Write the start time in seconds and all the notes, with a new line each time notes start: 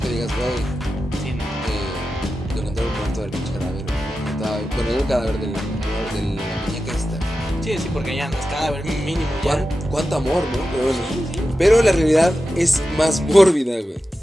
0.01 G1 G2 D3 G3 B3, snare, closed hi-hat
0.29 G1 G2 D3 G3 B3 D4, kick, closed hi-hat
0.56 G1 G2 D3 G3 B3, kick, closed hi-hat
0.84 G1 G2 D3 G3 B3, kick, closed hi-hat
1.12 G1 G2 D3 G3 B3, snare, closed hi-hat
1.39 D2 G2 D3 G3 B3 D4, closed hi-hat
1.67 F1 F2 C3 F3, kick, closed hi-hat
1.95 F1 F2 C3 F3, closed hi-hat
2.22 F1 F2 C3, snare, closed hi-hat
2.50 F1 F2 C3, kick, closed hi-hat
2.77 C2 F2 C3 F3, kick, closed hi-hat
3.05 F2 C3, kick, closed hi-hat
3.33 F1 F2 C3, snare, closed hi-hat
3.61 F2 C3, closed hi-hat
3.88 D2 D3 A3 D4, kick, closed hi-hat
4.16 D2 D3 A3, closed hi-hat
4.43 D2 D3 A3, snare, closed hi-hat
4.71 D2 D3 A3 D4, kick, closed hi-hat
4.99 D2 D3 A3, kick, closed hi-hat
5.27 D2 D3 A3, kick, closed hi-hat
5.55 G#1 D3 A3, snare, closed hi-hat
5.83 A1 A2 E3 A3, kick, closed hi-hat
6.11 A1 A2 E3, closed hi-hat
6.38 A1 A2 E3 A3, closed hi-hat
6.66 A1 A2 E3, snare, closed hi-hat
6.93 A1 A2 E3, kick, closed hi-hat
7.21 E2 A2 E3 A3, kick, closed hi-hat
7.49 A2 E3, kick, closed hi-hat
7.77 F#1 A2 E3, snare, closed hi-hat
8.05 A2 E3, closed hi-hat
8.32 G1 G2 D3 G3 B3 D4 G4, kick, closed hi-hat
8.59 G1 G2 D3 G3 B3 D4 G4, closed hi-hat
8.86 G1 G2 D3 G3 B3 D4 G4, snare, closed hi-hat
9.15 G1 G2 D3 G3 B3 D4 G4, kick, closed hi-hat
9.42 G1 G2 D3 G3 B3 D4 G4, kick, closed hi-hat
9.71 G1 G2 D3 G3 B3 D4 G4, kick, closed hi-hat
9.98 G1 G2 D3 G3 B3 D4 G4, snare, closed hi-hat
10.26 E1 G2 D3 G3 B3 D4 G4, closed hi-hat
10.54 F1 F2 C3 F3 A3 C4 F4, kick, closed hi-hat
10.81 F1 F2 C3 F3 A3 C4 F4, closed hi-hat
11.09 F1 F2 C3 F3 A3 C4 F4, snare, closed hi-hat
11.37 F1 F2 C3 F3 A3 C4 F4, kick, closed hi-hat
11.65 C2 F2 C3 F3 A3 C4 F4, kick, closed hi-hat
11.92 F2 C3 F3 A3 C4 F4, kick, closed hi-hat
12.19 F1 F2 C3 F3 A3 C4 F4, snare, closed hi-hat
12.48 F2 C3 F3 A3 C4 F4, closed hi-hat
12.76 D2 D3 A3 D4 F#4, kick, closed hi-hat
13.03 D2 D3 A3 D4 F#4, closed hi-hat
13.31 D2 D3 A3 D4 F#4, snare, closed hi-hat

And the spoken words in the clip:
Que digas, güey, Sí, ¿no? eh, lo encontraron muerto del pinche cadáver, güey. Bueno, no el cadáver de la, muer- de la, la muñeca esta, güey. Sí, sí, porque ya no es cadáver mínimo, ya. ¿Cuán- ¿Cuánto amor, no? Pero bueno. Sí, sí. Pero la realidad es más mórbida, güey.